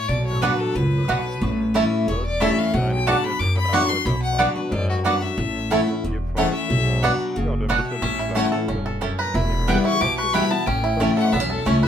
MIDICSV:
0, 0, Header, 1, 6, 480
1, 0, Start_track
1, 0, Tempo, 330761
1, 134, Time_signature, 4, 2, 24, 8
1, 17226, End_track
2, 0, Start_track
2, 0, Title_t, "Fiddle"
2, 0, Program_c, 0, 110
2, 0, Note_on_c, 0, 73, 96
2, 127, Note_on_c, 0, 74, 88
2, 149, Note_off_c, 0, 73, 0
2, 372, Note_off_c, 0, 74, 0
2, 380, Note_on_c, 0, 73, 101
2, 605, Note_on_c, 0, 71, 87
2, 627, Note_off_c, 0, 73, 0
2, 860, Note_on_c, 0, 69, 98
2, 882, Note_off_c, 0, 71, 0
2, 1094, Note_on_c, 0, 71, 93
2, 1116, Note_off_c, 0, 69, 0
2, 2532, Note_off_c, 0, 71, 0
2, 3018, Note_on_c, 0, 73, 82
2, 3243, Note_off_c, 0, 73, 0
2, 3282, Note_on_c, 0, 74, 101
2, 3497, Note_on_c, 0, 76, 89
2, 3519, Note_off_c, 0, 74, 0
2, 3757, Note_on_c, 0, 77, 91
2, 3778, Note_off_c, 0, 76, 0
2, 3976, Note_on_c, 0, 78, 86
2, 3997, Note_off_c, 0, 77, 0
2, 4218, Note_off_c, 0, 78, 0
2, 4230, Note_on_c, 0, 79, 103
2, 4457, Note_on_c, 0, 81, 91
2, 4479, Note_off_c, 0, 79, 0
2, 4701, Note_on_c, 0, 83, 106
2, 4723, Note_off_c, 0, 81, 0
2, 4929, Note_on_c, 0, 86, 109
2, 4950, Note_off_c, 0, 83, 0
2, 5174, Note_off_c, 0, 86, 0
2, 5183, Note_on_c, 0, 83, 109
2, 5415, Note_on_c, 0, 85, 120
2, 5437, Note_off_c, 0, 83, 0
2, 5648, Note_on_c, 0, 84, 109
2, 5670, Note_off_c, 0, 85, 0
2, 5883, Note_on_c, 0, 83, 93
2, 5905, Note_off_c, 0, 84, 0
2, 6122, Note_off_c, 0, 83, 0
2, 6130, Note_on_c, 0, 78, 107
2, 6369, Note_on_c, 0, 74, 89
2, 6391, Note_off_c, 0, 78, 0
2, 6608, Note_off_c, 0, 74, 0
2, 6617, Note_on_c, 0, 71, 54
2, 6847, Note_on_c, 0, 74, 104
2, 6869, Note_off_c, 0, 71, 0
2, 7092, Note_off_c, 0, 74, 0
2, 7098, Note_on_c, 0, 66, 88
2, 7237, Note_off_c, 0, 66, 0
2, 7333, Note_on_c, 0, 78, 86
2, 7573, Note_on_c, 0, 76, 89
2, 7595, Note_off_c, 0, 78, 0
2, 8288, Note_on_c, 0, 78, 80
2, 8310, Note_off_c, 0, 76, 0
2, 8532, Note_off_c, 0, 78, 0
2, 9243, Note_on_c, 0, 78, 105
2, 9472, Note_off_c, 0, 78, 0
2, 9486, Note_on_c, 0, 76, 109
2, 10210, Note_on_c, 0, 78, 88
2, 10232, Note_off_c, 0, 76, 0
2, 10452, Note_off_c, 0, 78, 0
2, 11178, Note_on_c, 0, 78, 85
2, 11399, Note_off_c, 0, 78, 0
2, 11421, Note_on_c, 0, 76, 100
2, 12081, Note_off_c, 0, 76, 0
2, 12132, Note_on_c, 0, 78, 97
2, 12277, Note_off_c, 0, 78, 0
2, 13335, Note_on_c, 0, 82, 91
2, 13577, Note_on_c, 0, 83, 97
2, 13599, Note_off_c, 0, 82, 0
2, 14286, Note_off_c, 0, 83, 0
2, 14295, Note_on_c, 0, 85, 114
2, 14529, Note_on_c, 0, 86, 118
2, 14551, Note_off_c, 0, 85, 0
2, 14762, Note_off_c, 0, 86, 0
2, 14771, Note_on_c, 0, 85, 110
2, 15003, Note_on_c, 0, 83, 115
2, 15025, Note_off_c, 0, 85, 0
2, 15251, Note_on_c, 0, 81, 110
2, 15273, Note_off_c, 0, 83, 0
2, 15475, Note_on_c, 0, 79, 99
2, 15497, Note_off_c, 0, 81, 0
2, 16204, Note_off_c, 0, 79, 0
2, 16212, Note_on_c, 0, 78, 104
2, 16440, Note_on_c, 0, 76, 91
2, 16462, Note_off_c, 0, 78, 0
2, 16690, Note_off_c, 0, 76, 0
2, 16700, Note_on_c, 0, 69, 80
2, 16937, Note_on_c, 0, 73, 91
2, 16958, Note_off_c, 0, 69, 0
2, 17168, Note_off_c, 0, 73, 0
2, 17177, Note_on_c, 0, 76, 92
2, 17226, Note_off_c, 0, 76, 0
2, 17226, End_track
3, 0, Start_track
3, 0, Title_t, "Mandolin"
3, 0, Program_c, 1, 25
3, 611, Note_on_c, 1, 59, 100
3, 614, Note_on_c, 1, 66, 105
3, 620, Note_on_c, 1, 74, 93
3, 624, Note_on_c, 1, 78, 109
3, 745, Note_off_c, 1, 59, 0
3, 746, Note_off_c, 1, 66, 0
3, 749, Note_off_c, 1, 74, 0
3, 751, Note_off_c, 1, 78, 0
3, 1567, Note_on_c, 1, 59, 84
3, 1574, Note_on_c, 1, 66, 77
3, 1577, Note_on_c, 1, 74, 82
3, 1581, Note_on_c, 1, 78, 96
3, 1703, Note_off_c, 1, 59, 0
3, 1706, Note_off_c, 1, 66, 0
3, 1707, Note_off_c, 1, 74, 0
3, 1709, Note_off_c, 1, 78, 0
3, 2533, Note_on_c, 1, 57, 89
3, 2537, Note_on_c, 1, 64, 104
3, 2542, Note_on_c, 1, 73, 104
3, 2545, Note_on_c, 1, 81, 98
3, 2665, Note_off_c, 1, 57, 0
3, 2667, Note_off_c, 1, 64, 0
3, 2670, Note_off_c, 1, 73, 0
3, 2671, Note_off_c, 1, 81, 0
3, 3484, Note_on_c, 1, 57, 89
3, 3488, Note_on_c, 1, 64, 88
3, 3494, Note_on_c, 1, 73, 88
3, 3496, Note_on_c, 1, 81, 94
3, 3620, Note_off_c, 1, 57, 0
3, 3622, Note_off_c, 1, 64, 0
3, 3625, Note_off_c, 1, 73, 0
3, 3626, Note_off_c, 1, 81, 0
3, 4450, Note_on_c, 1, 59, 87
3, 4456, Note_on_c, 1, 66, 105
3, 4458, Note_on_c, 1, 74, 105
3, 4461, Note_on_c, 1, 78, 107
3, 4583, Note_off_c, 1, 59, 0
3, 4586, Note_off_c, 1, 66, 0
3, 4587, Note_off_c, 1, 74, 0
3, 4589, Note_off_c, 1, 78, 0
3, 5404, Note_on_c, 1, 59, 89
3, 5410, Note_on_c, 1, 66, 86
3, 5414, Note_on_c, 1, 74, 95
3, 5417, Note_on_c, 1, 78, 105
3, 5539, Note_off_c, 1, 59, 0
3, 5543, Note_off_c, 1, 66, 0
3, 5544, Note_off_c, 1, 74, 0
3, 5546, Note_off_c, 1, 78, 0
3, 6361, Note_on_c, 1, 59, 91
3, 6367, Note_on_c, 1, 66, 95
3, 6368, Note_on_c, 1, 74, 92
3, 6373, Note_on_c, 1, 78, 98
3, 6497, Note_off_c, 1, 59, 0
3, 6501, Note_off_c, 1, 66, 0
3, 6501, Note_off_c, 1, 74, 0
3, 6503, Note_off_c, 1, 78, 0
3, 7319, Note_on_c, 1, 59, 86
3, 7325, Note_on_c, 1, 66, 94
3, 7330, Note_on_c, 1, 74, 106
3, 7334, Note_on_c, 1, 78, 100
3, 7456, Note_off_c, 1, 59, 0
3, 7459, Note_off_c, 1, 66, 0
3, 7462, Note_off_c, 1, 74, 0
3, 7464, Note_off_c, 1, 78, 0
3, 8282, Note_on_c, 1, 57, 98
3, 8286, Note_on_c, 1, 64, 101
3, 8293, Note_on_c, 1, 73, 99
3, 8295, Note_on_c, 1, 81, 108
3, 8417, Note_off_c, 1, 57, 0
3, 8419, Note_off_c, 1, 64, 0
3, 8422, Note_off_c, 1, 73, 0
3, 8424, Note_off_c, 1, 81, 0
3, 9240, Note_on_c, 1, 57, 89
3, 9248, Note_on_c, 1, 64, 79
3, 9252, Note_on_c, 1, 73, 103
3, 9255, Note_on_c, 1, 81, 101
3, 9376, Note_off_c, 1, 57, 0
3, 9380, Note_off_c, 1, 64, 0
3, 9382, Note_off_c, 1, 73, 0
3, 9383, Note_off_c, 1, 81, 0
3, 10195, Note_on_c, 1, 59, 98
3, 10198, Note_on_c, 1, 66, 97
3, 10204, Note_on_c, 1, 74, 93
3, 10209, Note_on_c, 1, 78, 103
3, 10333, Note_off_c, 1, 59, 0
3, 10335, Note_off_c, 1, 66, 0
3, 10337, Note_off_c, 1, 74, 0
3, 10340, Note_off_c, 1, 78, 0
3, 11155, Note_on_c, 1, 59, 94
3, 11161, Note_on_c, 1, 66, 90
3, 11164, Note_on_c, 1, 74, 97
3, 11168, Note_on_c, 1, 78, 94
3, 11293, Note_off_c, 1, 59, 0
3, 11296, Note_off_c, 1, 66, 0
3, 11298, Note_off_c, 1, 74, 0
3, 11300, Note_off_c, 1, 78, 0
3, 12114, Note_on_c, 1, 57, 95
3, 12120, Note_on_c, 1, 64, 98
3, 12124, Note_on_c, 1, 73, 93
3, 12129, Note_on_c, 1, 81, 109
3, 12253, Note_off_c, 1, 57, 0
3, 12256, Note_off_c, 1, 64, 0
3, 12258, Note_off_c, 1, 73, 0
3, 12260, Note_off_c, 1, 81, 0
3, 13075, Note_on_c, 1, 57, 93
3, 13079, Note_on_c, 1, 64, 82
3, 13086, Note_on_c, 1, 73, 90
3, 13088, Note_on_c, 1, 81, 79
3, 13213, Note_off_c, 1, 57, 0
3, 13216, Note_off_c, 1, 64, 0
3, 13219, Note_off_c, 1, 73, 0
3, 13220, Note_off_c, 1, 81, 0
3, 14044, Note_on_c, 1, 59, 104
3, 14048, Note_on_c, 1, 64, 86
3, 14053, Note_on_c, 1, 71, 90
3, 14057, Note_on_c, 1, 79, 104
3, 14178, Note_off_c, 1, 59, 0
3, 14181, Note_off_c, 1, 64, 0
3, 14183, Note_off_c, 1, 71, 0
3, 14185, Note_off_c, 1, 79, 0
3, 15003, Note_on_c, 1, 59, 85
3, 15007, Note_on_c, 1, 64, 93
3, 15012, Note_on_c, 1, 71, 86
3, 15017, Note_on_c, 1, 79, 104
3, 15138, Note_off_c, 1, 59, 0
3, 15140, Note_off_c, 1, 64, 0
3, 15143, Note_off_c, 1, 71, 0
3, 15145, Note_off_c, 1, 79, 0
3, 15963, Note_on_c, 1, 57, 96
3, 15969, Note_on_c, 1, 64, 106
3, 15972, Note_on_c, 1, 73, 99
3, 15976, Note_on_c, 1, 81, 100
3, 16099, Note_off_c, 1, 57, 0
3, 16102, Note_off_c, 1, 64, 0
3, 16104, Note_off_c, 1, 73, 0
3, 16105, Note_off_c, 1, 81, 0
3, 16924, Note_on_c, 1, 57, 83
3, 16928, Note_on_c, 1, 64, 90
3, 16934, Note_on_c, 1, 73, 95
3, 16938, Note_on_c, 1, 81, 95
3, 17060, Note_off_c, 1, 57, 0
3, 17062, Note_off_c, 1, 64, 0
3, 17065, Note_off_c, 1, 73, 0
3, 17067, Note_off_c, 1, 81, 0
3, 17226, End_track
4, 0, Start_track
4, 0, Title_t, "Five-string banjo"
4, 0, Program_c, 2, 105
4, 623, Note_on_c, 2, 59, 64
4, 630, Note_on_c, 2, 66, 60
4, 659, Note_off_c, 2, 66, 0
4, 726, Note_off_c, 2, 59, 0
4, 1582, Note_on_c, 2, 59, 64
4, 1589, Note_on_c, 2, 66, 71
4, 1618, Note_off_c, 2, 66, 0
4, 1685, Note_off_c, 2, 59, 0
4, 2545, Note_on_c, 2, 61, 64
4, 2552, Note_on_c, 2, 64, 63
4, 2554, Note_on_c, 2, 69, 57
4, 2646, Note_off_c, 2, 61, 0
4, 2648, Note_off_c, 2, 64, 0
4, 2651, Note_off_c, 2, 69, 0
4, 3504, Note_on_c, 2, 61, 58
4, 3509, Note_on_c, 2, 64, 70
4, 3513, Note_on_c, 2, 69, 62
4, 3606, Note_off_c, 2, 61, 0
4, 3607, Note_off_c, 2, 64, 0
4, 3609, Note_off_c, 2, 69, 0
4, 4457, Note_on_c, 2, 59, 58
4, 4464, Note_on_c, 2, 66, 66
4, 4493, Note_off_c, 2, 66, 0
4, 4561, Note_off_c, 2, 59, 0
4, 5415, Note_on_c, 2, 59, 68
4, 5421, Note_on_c, 2, 66, 70
4, 5450, Note_off_c, 2, 66, 0
4, 5520, Note_off_c, 2, 59, 0
4, 6374, Note_on_c, 2, 59, 69
4, 6386, Note_on_c, 2, 66, 66
4, 6415, Note_off_c, 2, 66, 0
4, 6480, Note_off_c, 2, 59, 0
4, 7335, Note_on_c, 2, 59, 73
4, 7345, Note_on_c, 2, 66, 67
4, 7374, Note_off_c, 2, 66, 0
4, 7440, Note_off_c, 2, 59, 0
4, 8296, Note_on_c, 2, 61, 67
4, 8299, Note_on_c, 2, 64, 66
4, 8305, Note_on_c, 2, 69, 68
4, 8399, Note_off_c, 2, 61, 0
4, 8400, Note_off_c, 2, 64, 0
4, 8403, Note_off_c, 2, 69, 0
4, 9259, Note_on_c, 2, 61, 71
4, 9263, Note_on_c, 2, 64, 67
4, 9273, Note_on_c, 2, 69, 65
4, 9360, Note_off_c, 2, 61, 0
4, 9363, Note_off_c, 2, 64, 0
4, 9365, Note_off_c, 2, 69, 0
4, 10217, Note_on_c, 2, 59, 72
4, 10224, Note_on_c, 2, 66, 61
4, 10253, Note_off_c, 2, 66, 0
4, 10319, Note_off_c, 2, 59, 0
4, 11173, Note_on_c, 2, 59, 70
4, 11183, Note_on_c, 2, 66, 70
4, 11212, Note_off_c, 2, 66, 0
4, 11277, Note_off_c, 2, 59, 0
4, 11642, Note_on_c, 2, 61, 77
4, 11890, Note_on_c, 2, 64, 60
4, 12106, Note_off_c, 2, 61, 0
4, 12123, Note_on_c, 2, 61, 53
4, 12362, Note_on_c, 2, 69, 59
4, 12584, Note_off_c, 2, 61, 0
4, 12602, Note_on_c, 2, 61, 69
4, 12836, Note_off_c, 2, 69, 0
4, 12854, Note_on_c, 2, 69, 59
4, 13071, Note_off_c, 2, 61, 0
4, 13089, Note_on_c, 2, 61, 68
4, 13333, Note_on_c, 2, 71, 64
4, 13521, Note_off_c, 2, 69, 0
4, 13562, Note_off_c, 2, 64, 0
4, 13567, Note_off_c, 2, 71, 0
4, 13568, Note_off_c, 2, 61, 0
4, 13568, Note_on_c, 2, 64, 63
4, 14050, Note_on_c, 2, 59, 59
4, 14287, Note_off_c, 2, 64, 0
4, 14293, Note_on_c, 2, 64, 62
4, 14531, Note_on_c, 2, 67, 71
4, 14725, Note_off_c, 2, 59, 0
4, 14775, Note_on_c, 2, 71, 57
4, 14961, Note_off_c, 2, 64, 0
4, 15005, Note_on_c, 2, 64, 57
4, 15206, Note_off_c, 2, 67, 0
4, 15254, Note_on_c, 2, 59, 59
4, 15443, Note_off_c, 2, 71, 0
4, 15484, Note_off_c, 2, 59, 0
4, 15487, Note_off_c, 2, 64, 0
4, 15489, Note_on_c, 2, 61, 77
4, 15728, Note_on_c, 2, 64, 58
4, 15948, Note_off_c, 2, 61, 0
4, 15966, Note_on_c, 2, 61, 62
4, 16209, Note_on_c, 2, 69, 62
4, 16399, Note_off_c, 2, 64, 0
4, 16438, Note_off_c, 2, 61, 0
4, 16444, Note_on_c, 2, 59, 73
4, 16542, Note_off_c, 2, 59, 0
4, 16542, Note_on_c, 2, 61, 73
4, 16680, Note_off_c, 2, 69, 0
4, 16686, Note_on_c, 2, 69, 61
4, 16907, Note_off_c, 2, 61, 0
4, 16925, Note_on_c, 2, 61, 72
4, 17167, Note_on_c, 2, 71, 63
4, 17226, Note_off_c, 2, 61, 0
4, 17226, Note_off_c, 2, 69, 0
4, 17226, Note_off_c, 2, 71, 0
4, 17226, End_track
5, 0, Start_track
5, 0, Title_t, "Steel-string acoustic guitar"
5, 0, Program_c, 3, 25
5, 131, Note_on_c, 3, 47, 84
5, 602, Note_on_c, 3, 54, 85
5, 613, Note_on_c, 3, 59, 107
5, 619, Note_on_c, 3, 62, 108
5, 629, Note_on_c, 3, 66, 96
5, 1045, Note_off_c, 3, 47, 0
5, 1064, Note_off_c, 3, 54, 0
5, 1069, Note_off_c, 3, 59, 0
5, 1072, Note_off_c, 3, 62, 0
5, 1077, Note_off_c, 3, 66, 0
5, 1095, Note_on_c, 3, 42, 92
5, 1550, Note_off_c, 3, 42, 0
5, 1576, Note_on_c, 3, 47, 97
5, 2030, Note_off_c, 3, 47, 0
5, 2053, Note_on_c, 3, 45, 86
5, 2527, Note_on_c, 3, 52, 92
5, 2534, Note_on_c, 3, 57, 98
5, 2544, Note_on_c, 3, 61, 105
5, 2550, Note_on_c, 3, 64, 105
5, 2965, Note_off_c, 3, 45, 0
5, 2985, Note_off_c, 3, 52, 0
5, 2989, Note_off_c, 3, 57, 0
5, 2994, Note_off_c, 3, 61, 0
5, 2997, Note_off_c, 3, 64, 0
5, 3018, Note_on_c, 3, 40, 97
5, 3485, Note_on_c, 3, 52, 95
5, 3497, Note_on_c, 3, 57, 89
5, 3503, Note_on_c, 3, 61, 107
5, 3510, Note_on_c, 3, 64, 99
5, 3927, Note_off_c, 3, 40, 0
5, 3944, Note_off_c, 3, 52, 0
5, 3950, Note_off_c, 3, 57, 0
5, 3953, Note_off_c, 3, 61, 0
5, 3957, Note_off_c, 3, 64, 0
5, 3970, Note_on_c, 3, 47, 86
5, 4452, Note_on_c, 3, 54, 89
5, 4459, Note_on_c, 3, 59, 96
5, 4470, Note_on_c, 3, 62, 89
5, 4472, Note_on_c, 3, 66, 91
5, 4883, Note_off_c, 3, 47, 0
5, 4907, Note_off_c, 3, 54, 0
5, 4911, Note_off_c, 3, 59, 0
5, 4916, Note_off_c, 3, 62, 0
5, 4917, Note_off_c, 3, 66, 0
5, 4937, Note_on_c, 3, 42, 97
5, 5408, Note_on_c, 3, 54, 83
5, 5418, Note_on_c, 3, 59, 96
5, 5425, Note_on_c, 3, 62, 99
5, 5436, Note_on_c, 3, 66, 107
5, 5641, Note_off_c, 3, 66, 0
5, 5644, Note_off_c, 3, 54, 0
5, 5648, Note_off_c, 3, 59, 0
5, 5652, Note_off_c, 3, 62, 0
5, 5658, Note_on_c, 3, 66, 63
5, 5685, Note_on_c, 3, 62, 52
5, 5845, Note_off_c, 3, 42, 0
5, 5881, Note_off_c, 3, 66, 0
5, 5895, Note_off_c, 3, 62, 0
5, 5897, Note_on_c, 3, 47, 94
5, 6368, Note_on_c, 3, 54, 84
5, 6377, Note_on_c, 3, 59, 97
5, 6386, Note_on_c, 3, 62, 102
5, 6393, Note_on_c, 3, 66, 92
5, 6594, Note_off_c, 3, 66, 0
5, 6603, Note_off_c, 3, 54, 0
5, 6607, Note_off_c, 3, 59, 0
5, 6611, Note_on_c, 3, 66, 71
5, 6612, Note_off_c, 3, 62, 0
5, 6635, Note_on_c, 3, 62, 52
5, 6805, Note_off_c, 3, 47, 0
5, 6837, Note_off_c, 3, 66, 0
5, 6846, Note_on_c, 3, 42, 101
5, 6849, Note_off_c, 3, 62, 0
5, 7322, Note_on_c, 3, 54, 81
5, 7334, Note_on_c, 3, 59, 98
5, 7343, Note_on_c, 3, 62, 91
5, 7350, Note_on_c, 3, 66, 98
5, 7540, Note_off_c, 3, 66, 0
5, 7557, Note_on_c, 3, 66, 64
5, 7560, Note_off_c, 3, 54, 0
5, 7566, Note_off_c, 3, 59, 0
5, 7570, Note_off_c, 3, 62, 0
5, 7585, Note_on_c, 3, 62, 52
5, 7759, Note_off_c, 3, 42, 0
5, 7790, Note_off_c, 3, 66, 0
5, 7801, Note_on_c, 3, 45, 82
5, 7804, Note_off_c, 3, 62, 0
5, 8276, Note_on_c, 3, 52, 102
5, 8286, Note_on_c, 3, 57, 89
5, 8290, Note_on_c, 3, 61, 96
5, 8298, Note_on_c, 3, 64, 107
5, 8502, Note_off_c, 3, 64, 0
5, 8516, Note_off_c, 3, 52, 0
5, 8520, Note_on_c, 3, 64, 73
5, 8521, Note_off_c, 3, 57, 0
5, 8523, Note_off_c, 3, 61, 0
5, 8543, Note_on_c, 3, 61, 59
5, 8716, Note_off_c, 3, 45, 0
5, 8751, Note_off_c, 3, 64, 0
5, 8763, Note_off_c, 3, 61, 0
5, 8771, Note_on_c, 3, 40, 91
5, 9239, Note_on_c, 3, 52, 93
5, 9247, Note_on_c, 3, 57, 94
5, 9255, Note_on_c, 3, 61, 97
5, 9261, Note_on_c, 3, 64, 118
5, 9681, Note_off_c, 3, 40, 0
5, 9698, Note_off_c, 3, 52, 0
5, 9702, Note_off_c, 3, 57, 0
5, 9707, Note_off_c, 3, 61, 0
5, 9710, Note_off_c, 3, 64, 0
5, 9724, Note_on_c, 3, 47, 83
5, 10197, Note_on_c, 3, 54, 83
5, 10208, Note_on_c, 3, 59, 100
5, 10218, Note_on_c, 3, 62, 94
5, 10228, Note_on_c, 3, 66, 115
5, 10637, Note_off_c, 3, 47, 0
5, 10657, Note_off_c, 3, 54, 0
5, 10663, Note_off_c, 3, 59, 0
5, 10668, Note_off_c, 3, 62, 0
5, 10673, Note_off_c, 3, 66, 0
5, 10679, Note_on_c, 3, 49, 96
5, 11139, Note_off_c, 3, 49, 0
5, 11167, Note_on_c, 3, 47, 100
5, 11623, Note_off_c, 3, 47, 0
5, 11641, Note_on_c, 3, 45, 85
5, 12121, Note_on_c, 3, 52, 83
5, 12130, Note_on_c, 3, 57, 90
5, 12138, Note_on_c, 3, 61, 93
5, 12143, Note_on_c, 3, 64, 94
5, 12347, Note_off_c, 3, 64, 0
5, 12358, Note_off_c, 3, 52, 0
5, 12363, Note_off_c, 3, 57, 0
5, 12364, Note_on_c, 3, 64, 71
5, 12367, Note_off_c, 3, 61, 0
5, 12390, Note_on_c, 3, 61, 53
5, 12556, Note_off_c, 3, 45, 0
5, 12593, Note_off_c, 3, 64, 0
5, 12604, Note_on_c, 3, 43, 88
5, 12606, Note_off_c, 3, 61, 0
5, 13062, Note_off_c, 3, 43, 0
5, 13081, Note_on_c, 3, 42, 92
5, 13540, Note_off_c, 3, 42, 0
5, 13566, Note_on_c, 3, 40, 85
5, 14037, Note_on_c, 3, 52, 93
5, 14047, Note_on_c, 3, 55, 91
5, 14057, Note_on_c, 3, 59, 102
5, 14064, Note_on_c, 3, 64, 100
5, 14480, Note_off_c, 3, 40, 0
5, 14499, Note_off_c, 3, 52, 0
5, 14504, Note_off_c, 3, 55, 0
5, 14509, Note_off_c, 3, 59, 0
5, 14512, Note_off_c, 3, 64, 0
5, 14522, Note_on_c, 3, 47, 97
5, 14993, Note_on_c, 3, 52, 84
5, 15005, Note_on_c, 3, 55, 89
5, 15013, Note_on_c, 3, 59, 96
5, 15022, Note_on_c, 3, 64, 107
5, 15231, Note_off_c, 3, 64, 0
5, 15236, Note_off_c, 3, 52, 0
5, 15242, Note_off_c, 3, 55, 0
5, 15246, Note_off_c, 3, 59, 0
5, 15249, Note_on_c, 3, 64, 65
5, 15272, Note_on_c, 3, 59, 48
5, 15438, Note_off_c, 3, 47, 0
5, 15477, Note_off_c, 3, 64, 0
5, 15488, Note_off_c, 3, 59, 0
5, 15488, Note_on_c, 3, 45, 85
5, 15962, Note_on_c, 3, 52, 89
5, 15967, Note_on_c, 3, 57, 89
5, 15977, Note_on_c, 3, 61, 93
5, 15984, Note_on_c, 3, 64, 95
5, 16402, Note_off_c, 3, 45, 0
5, 16422, Note_off_c, 3, 52, 0
5, 16425, Note_off_c, 3, 57, 0
5, 16430, Note_off_c, 3, 61, 0
5, 16434, Note_off_c, 3, 64, 0
5, 16442, Note_on_c, 3, 40, 86
5, 16911, Note_on_c, 3, 52, 94
5, 16923, Note_on_c, 3, 57, 97
5, 16931, Note_on_c, 3, 61, 95
5, 16936, Note_on_c, 3, 64, 99
5, 17153, Note_off_c, 3, 64, 0
5, 17156, Note_off_c, 3, 52, 0
5, 17162, Note_off_c, 3, 57, 0
5, 17166, Note_off_c, 3, 61, 0
5, 17171, Note_on_c, 3, 64, 62
5, 17226, Note_off_c, 3, 40, 0
5, 17226, Note_off_c, 3, 64, 0
5, 17226, End_track
6, 0, Start_track
6, 0, Title_t, "Upright bass"
6, 0, Program_c, 4, 32
6, 126, Note_on_c, 4, 35, 106
6, 704, Note_off_c, 4, 35, 0
6, 1089, Note_on_c, 4, 37, 89
6, 1498, Note_off_c, 4, 37, 0
6, 1578, Note_on_c, 4, 35, 88
6, 1983, Note_off_c, 4, 35, 0
6, 2055, Note_on_c, 4, 33, 110
6, 2630, Note_off_c, 4, 33, 0
6, 3013, Note_on_c, 4, 28, 75
6, 3588, Note_off_c, 4, 28, 0
6, 3975, Note_on_c, 4, 35, 115
6, 4550, Note_off_c, 4, 35, 0
6, 4928, Note_on_c, 4, 42, 80
6, 5504, Note_off_c, 4, 42, 0
6, 5883, Note_on_c, 4, 35, 112
6, 6461, Note_off_c, 4, 35, 0
6, 6842, Note_on_c, 4, 42, 94
6, 7420, Note_off_c, 4, 42, 0
6, 7801, Note_on_c, 4, 33, 114
6, 8379, Note_off_c, 4, 33, 0
6, 8763, Note_on_c, 4, 28, 81
6, 9340, Note_off_c, 4, 28, 0
6, 9723, Note_on_c, 4, 35, 121
6, 10300, Note_off_c, 4, 35, 0
6, 10684, Note_on_c, 4, 30, 86
6, 11261, Note_off_c, 4, 30, 0
6, 11639, Note_on_c, 4, 33, 116
6, 12217, Note_off_c, 4, 33, 0
6, 12595, Note_on_c, 4, 28, 80
6, 13175, Note_off_c, 4, 28, 0
6, 13557, Note_on_c, 4, 28, 113
6, 14137, Note_off_c, 4, 28, 0
6, 14524, Note_on_c, 4, 35, 84
6, 15102, Note_off_c, 4, 35, 0
6, 15483, Note_on_c, 4, 33, 107
6, 16062, Note_off_c, 4, 33, 0
6, 16438, Note_on_c, 4, 35, 84
6, 16851, Note_off_c, 4, 35, 0
6, 16920, Note_on_c, 4, 37, 83
6, 17226, Note_off_c, 4, 37, 0
6, 17226, End_track
0, 0, End_of_file